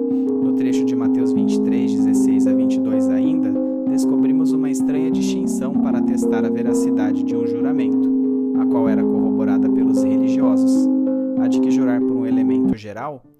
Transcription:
Already playing: A#4
0.10 C4
0.27 G#4
0.42 C4
0.73 G#4
1.05 C4
1.21 G#4
1.36 G#3
1.52 G#4
1.68 C4
1.99 C4
2.15 G4
2.30 C4
2.47 C5
2.62 C4
2.93 C4 C5
3.24 D#4
3.55 C5
3.87 C4
4.03 G4
4.19 C4
4.50 G4
4.80 C4
4.96 G4
5.12 G3
5.27 G4
5.44 A#3
5.74 A#3 C4
5.91 F4
6.07 A#3
6.22 A#4
6.38 A#3
6.67 C4 A#4
6.99 D4
7.31 A#4
7.61 C4
7.77 G#4
7.93 C4
8.24 G#4
8.55 C4
8.71 G#4
8.86 G#3
9.02 G#4
9.18 C4
9.49 C4
9.65 G4
9.81 C4
9.97 C5
10.13 C4
10.42 C4 C5
10.75 D#4
11.07 C5
11.37 C4
11.54 G4
11.70 C4
12.01 G4
12.31 C4
12.49 G4
12.64 G3

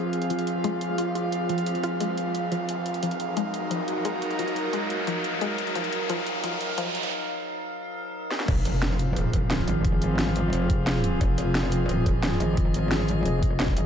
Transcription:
Already playing: F3 C4 F4 G#4 F5, riser
0.13 closed hi-hat
0.22 closed hi-hat
0.30 F3, closed hi-hat
0.39 closed hi-hat
0.47 closed hi-hat
0.64 G#3, closed hi-hat
0.81 closed hi-hat
0.98 F4, closed hi-hat
1.15 F4, closed hi-hat
1.32 closed hi-hat
1.49 F3, closed hi-hat
1.58 closed hi-hat
1.66 closed hi-hat
1.75 closed hi-hat
1.83 F4, closed hi-hat
2.00 G#3, closed hi-hat
2.17 closed hi-hat
2.35 closed hi-hat
2.52 F3, closed hi-hat
2.69 closed hi-hat
2.86 closed hi-hat
2.94 closed hi-hat
3.03 F3 F#3 D#4 A#4 F5, closed hi-hat
3.11 closed hi-hat
3.20 F#4, closed hi-hat
3.36 G#3 A#4, closed hi-hat
3.54 closed hi-hat
3.71 F3, closed hi-hat
3.88 closed hi-hat
4.05 G#3, closed hi-hat
4.22 closed hi-hat
4.31 closed hi-hat
4.39 F3, closed hi-hat
4.48 closed hi-hat
4.56 closed hi-hat
4.73 G#3, closed hi-hat
4.90 closed hi-hat
5.07 F3, closed hi-hat
5.24 closed hi-hat
5.41 G#3, closed hi-hat
5.58 closed hi-hat
5.67 closed hi-hat
5.75 F3, closed hi-hat
5.84 closed hi-hat
5.92 closed hi-hat
6.09 F3, closed hi-hat
6.27 closed hi-hat
6.44 F3, closed hi-hat
6.61 closed hi-hat
6.78 F3, closed hi-hat
6.95 closed hi-hat
7.03 closed hi-hat
8.31 snare
8.40 snare
8.48 F1 F3 C4 G#4 F5, kick, closed hi-hat, crash, impact
8.59 F4
8.65 F1, closed hi-hat
8.82 G#4, snare, closed hi-hat
8.99 closed hi-hat
9.16 D#1, closed hi-hat
9.33 D#1, kick, closed hi-hat
9.50 snare, closed hi-hat
9.68 G#1, closed hi-hat
9.85 kick, closed hi-hat
10.02 closed hi-hat
10.19 snare, closed hi-hat
10.36 closed hi-hat
10.53 F1, closed hi-hat
10.70 kick, closed hi-hat
10.87 snare, closed hi-hat
11.04 closed hi-hat
11.21 F1 D#5, kick, closed hi-hat
11.38 F1, closed hi-hat
11.55 snare, closed hi-hat
11.72 closed hi-hat
11.89 D#1, closed hi-hat
12.06 D#1, kick, closed hi-hat
12.23 snare, closed hi-hat
12.40 G#1, closed hi-hat
12.57 kick, closed hi-hat
12.74 closed hi-hat
12.91 snare, closed hi-hat
13.08 closed hi-hat
13.25 F1, closed hi-hat
13.43 kick, closed hi-hat
13.60 snare, closed hi-hat
13.68 kick
13.77 G#1, closed hi-hat

